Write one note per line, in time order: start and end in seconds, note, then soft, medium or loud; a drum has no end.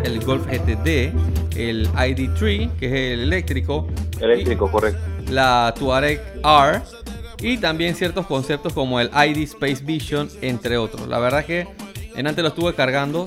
0.00 0.59 B3 medium
0.00 0.59 F#4 medium
0.00 0.16 A4 medium
0.00 0.58 B4 medium
0.17 0.29 E4 medium
0.30 0.47 E4 loud
0.30 mid tom loud
0.30 tabla tin soft
0.30 low woodblock medium
0.30 shaker medium
0.49 0.62 E5 loud
0.49 mid tom medium
0.49 open hi-hat medium
0.49 tabla na medium
0.49 shaker soft
0.63 1.05 E2 loud
0.63 kick medium
0.63 shaker soft
0.80 tabla na medium
0.96 shaker medium
1.12 1.54 E2 medium
1.12 2.39 B3 medium
1.12 2.40 E4 medium
1.12 2.40 G4 medium
1.12 shaker soft
1.16 2.41 D5 medium
1.28 kick loud
1.28 shaker soft
1.61 tabla tin medium
1.61 shaker medium
1.79 2.19 E2 medium
1.79 shaker soft
1.94 kick medium
1.94 shaker soft
2.12 tabla na medium
2.26 2.79 E2 loud
2.26 shaker medium
2.44 tabla na medium
2.44 tabla ge medium
2.44 shaker soft
2.59 kick loud
2.59 shaker soft
2.77 3.16 E1 medium
2.91 tabla na medium
2.91 shaker medium
3.10 tabla ge medium
3.10 shaker soft
3.24 3.65 E2 medium
3.24 kick loud
3.24 shaker soft
3.43 tabla na medium
3.43 tabla ge medium
3.56 shaker medium
3.73 4.14 E2 medium
3.73 5.00 B3 medium
3.73 5.00 E4 medium
3.73 5.01 G4 medium
3.73 5.02 D5 medium
3.73 shaker soft
3.89 kick loud
3.89 shaker soft
4.22 tabla tin medium
4.22 shaker medium
4.40 4.79 E2 medium
4.40 tabla ge medium
4.40 shaker soft
4.54 kick medium
4.54 shaker soft
4.73 tabla na medium
4.87 5.39 E2 loud
4.87 tabla na medium
4.87 shaker medium
5.05 tabla ge loud
5.05 shaker soft
5.19 kick loud
5.19 shaker soft
5.38 5.77 E1 medium
5.52 shaker medium
5.70 tabla na medium
5.70 shaker soft
5.84 6.26 B1 loud
5.84 kick medium
5.84 shaker soft
6.04 tabla na medium
6.17 shaker medium
6.33 6.75 B1 medium
6.33 7.60 B3 medium
6.33 7.61 F#4 medium
6.33 7.62 A4 medium
6.33 shaker soft
6.38 7.62 D5 medium
6.49 kick loud
6.49 shaker soft
6.82 tabla tin medium
6.82 shaker medium
7.01 7.40 B1 medium
7.01 shaker soft
7.15 kick medium
7.15 shaker soft
7.34 tabla na medium
7.47 8.00 B1 medium
7.47 shaker medium
7.66 tabla na medium
7.66 tabla ge medium
7.66 shaker soft
7.80 kick loud
7.80 shaker soft
7.98 8.38 F#1 medium
8.13 tabla na medium
8.13 shaker medium
8.31 tabla ge medium
8.31 shaker soft
8.45 8.87 B1 medium
8.45 kick medium
8.45 shaker soft
8.64 tabla na medium
8.64 tabla ge loud
8.78 shaker medium
8.94 9.36 B1 medium
8.94 10.21 B3 medium
8.94 10.22 F#4 medium
8.94 10.23 A4 medium
8.94 shaker soft
8.98 10.23 D5 medium
9.10 kick medium
9.10 shaker soft
9.43 tabla tin medium
9.43 shaker medium
9.61 10.01 B1 medium
9.61 tabla ge medium
9.61 shaker soft
9.75 kick medium
9.94 tabla na medium
10.08 10.50 B1 loud
10.08 tabla na medium
10.08 shaker medium
10.26 tabla ge medium
10.41 kick loud
10.59 10.99 F#1 medium
10.74 tabla tin soft
10.92 tabla na medium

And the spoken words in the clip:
el Golf GTD, el ID3, que es el eléctrico, Eléctrico, correcto. la Touareg R y también ciertos conceptos como el ID Space Vision, entre otros. La verdad que en antes lo estuve cargando,